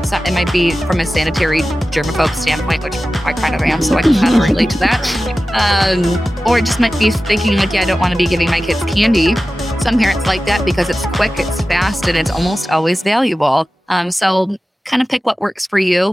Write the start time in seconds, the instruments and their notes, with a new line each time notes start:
Already playing: analog synth pad D3 F#3 E4
0.04 analog synth pad G#3, synth arpeggio sound D4, kick, closed hi-hat
0.15 synth arpeggio sound D5, clap, closed hi-hat
0.26 analog synth bass D2, open hi-hat
0.37 analog synth bass D2, synth arpeggio sound A4, closed hi-hat
0.48 synth arpeggio sound D3, kick, clap, closed hi-hat
0.59 synth arpeggio sound D4, closed hi-hat
0.70 analog synth bass A1, synth arpeggio sound D4, open hi-hat
0.81 analog synth bass D2, synth arpeggio sound D5, closed hi-hat
0.92 synth arpeggio sound A3, kick, closed hi-hat
1.04 synth arpeggio sound A4, closed hi-hat
1.15 analog synth bass D2, synth arpeggio sound D4, kick, open hi-hat
1.26 analog synth bass D2, synth arpeggio sound D4, closed hi-hat
1.37 synth arpeggio sound D5, kick, clap, closed hi-hat
1.48 synth arpeggio sound D4, closed hi-hat
1.59 analog synth bass D2, synth arpeggio sound C#4, open hi-hat
1.70 analog synth bass D2, synth arpeggio sound D4, closed hi-hat
1.81 analog synth pad F#3 B3 F#4, synth arpeggio sound B3, kick, closed hi-hat
1.92 synth arpeggio sound B4, closed hi-hat
2.03 analog synth bass B1, open hi-hat
2.14 analog synth bass B1, synth arpeggio sound F#4, closed hi-hat
2.26 synth arpeggio sound B2, kick, clap, closed hi-hat
2.37 synth arpeggio sound B3, closed hi-hat
2.48 analog synth bass F#1, synth arpeggio sound B3, open hi-hat
2.59 analog synth bass B1, synth arpeggio sound B4, closed hi-hat
2.70 synth arpeggio sound F#3, kick, closed hi-hat
2.81 synth arpeggio sound F#4, closed hi-hat
2.92 analog synth bass B1, synth arpeggio sound B3, open hi-hat
3.03 analog synth bass B1, synth arpeggio sound B3, closed hi-hat
3.15 synth arpeggio sound B4, kick, clap, closed hi-hat
3.26 synth arpeggio sound B3, closed hi-hat
3.37 analog synth bass B1, synth arpeggio sound A3, open hi-hat
3.48 analog synth bass B1, synth arpeggio sound B3, closed hi-hat
3.59 synth arpeggio sound B3, analog synth pad G#4, kick, closed hi-hat
3.70 synth arpeggio sound B4, clap, closed hi-hat
3.81 analog synth bass B1, open hi-hat
3.92 analog synth bass B1, synth arpeggio sound F#4, closed hi-hat
4.04 synth arpeggio sound B2, kick, clap, closed hi-hat
4.15 synth arpeggio sound B3, closed hi-hat
4.26 analog synth bass F#1, synth arpeggio sound B3, open hi-hat
4.37 analog synth bass B1, synth arpeggio sound B4, closed hi-hat
4.48 synth arpeggio sound F#3, kick, closed hi-hat
4.59 synth arpeggio sound F#4, closed hi-hat
4.70 analog synth bass B1, synth arpeggio sound B3, kick, open hi-hat
4.81 analog synth bass B1, synth arpeggio sound B3, closed hi-hat
4.92 synth arpeggio sound B4, kick, clap, closed hi-hat
5.04 synth arpeggio sound B3, closed hi-hat
5.15 analog synth bass B1, synth arpeggio sound A3, open hi-hat
5.26 analog synth bass B1, synth arpeggio sound B3, closed hi-hat
5.37 analog synth pad E3 G#3 F#4, synth arpeggio sound E4, kick, closed hi-hat
5.48 synth arpeggio sound E5, closed hi-hat
5.59 analog synth bass E2, open hi-hat
5.70 analog synth bass E2, synth arpeggio sound B4, closed hi-hat
5.81 synth arpeggio sound E3, kick, clap, closed hi-hat
5.93 synth arpeggio sound E4, closed hi-hat
6.04 analog synth bass B1, synth arpeggio sound E4, open hi-hat
6.15 analog synth bass E2, synth arpeggio sound E5, closed hi-hat
6.26 synth arpeggio sound B3, kick, closed hi-hat
6.37 synth arpeggio sound B4, closed hi-hat
6.48 analog synth bass E2, synth arpeggio sound E4, open hi-hat
6.59 analog synth bass E2, synth arpeggio sound E4, closed hi-hat
6.70 synth arpeggio sound E5, kick, clap, closed hi-hat
6.81 synth arpeggio sound E4, closed hi-hat
6.92 analog synth bass E2, synth arpeggio sound D4, open hi-hat
7.04 analog synth bass E2, synth arpeggio sound E4, closed hi-hat
7.15 synth arpeggio sound E4, analog synth pad G#4, kick, closed hi-hat
7.26 synth arpeggio sound E5, clap, closed hi-hat
7.37 analog synth bass E2, open hi-hat
7.48 analog synth bass E2, synth arpeggio sound B4, closed hi-hat
7.59 synth arpeggio sound E3, kick, clap, closed hi-hat
7.70 synth arpeggio sound E4, closed hi-hat
7.81 analog synth bass B1, synth arpeggio sound E4, open hi-hat
7.92 analog synth bass E2, synth arpeggio sound E5
8.04 synth arpeggio sound B3, kick, closed hi-hat
8.15 synth arpeggio sound B4, closed hi-hat
8.26 analog synth bass E2, synth arpeggio sound E4, kick, open hi-hat
8.37 analog synth bass E2, synth arpeggio sound E4, closed hi-hat
8.48 synth arpeggio sound E5, kick, clap, closed hi-hat
8.59 synth arpeggio sound E4, closed hi-hat
8.70 analog synth bass E2, synth arpeggio sound D4, open hi-hat
8.81 analog synth bass E2, synth arpeggio sound E4, closed hi-hat
8.92 analog synth pad C#3 G#3 E4, synth arpeggio sound C#4, kick, closed hi-hat
9.04 synth arpeggio sound C#5, closed hi-hat
9.15 analog synth bass C#2, open hi-hat
9.26 analog synth bass C#2, synth arpeggio sound G#4, closed hi-hat
9.37 synth arpeggio sound C#3, kick, clap, closed hi-hat
9.48 synth arpeggio sound C#4, closed hi-hat
9.59 analog synth bass G#1, synth arpeggio sound C#4, open hi-hat
9.70 analog synth bass C#2, synth arpeggio sound C#5, closed hi-hat
9.81 synth arpeggio sound G#3, kick, closed hi-hat
9.92 synth arpeggio sound G#4, closed hi-hat
10.04 analog synth bass C#2, synth arpeggio sound C#4, open hi-hat
10.15 analog synth bass C#2, synth arpeggio sound C#4, closed hi-hat
10.26 synth arpeggio sound C#5, kick, clap, closed hi-hat
10.37 synth arpeggio sound C#4, closed hi-hat
10.48 analog synth bass C#2, synth arpeggio sound B3, open hi-hat
10.59 analog synth bass C#2, synth arpeggio sound C#4, closed hi-hat
10.70 synth arpeggio sound C#4, kick, closed hi-hat
10.81 synth arpeggio sound C#5, clap, closed hi-hat
10.92 analog synth bass C#2, open hi-hat
11.04 analog synth bass C#2, synth arpeggio sound G#4
11.15 synth arpeggio sound C#3, kick, clap, closed hi-hat
11.26 synth arpeggio sound C#4, closed hi-hat
11.37 analog synth bass G#1, synth arpeggio sound C#4, open hi-hat
11.48 analog synth bass C#2, synth arpeggio sound C#5, closed hi-hat
11.59 synth arpeggio sound G#3, kick, closed hi-hat
11.70 synth arpeggio sound G#4, closed hi-hat
11.81 analog synth bass C#2, synth arpeggio sound C#4, kick, open hi-hat
11.92 analog synth bass G#1, synth arpeggio sound C#4, closed hi-hat
12.04 synth arpeggio sound C#5, kick, clap, closed hi-hat
12.15 synth arpeggio sound C#4, closed hi-hat
12.26 analog synth bass B1, analog synth pad D3 F#3 B3 F#4, synth arpeggio sound B3, kick, crash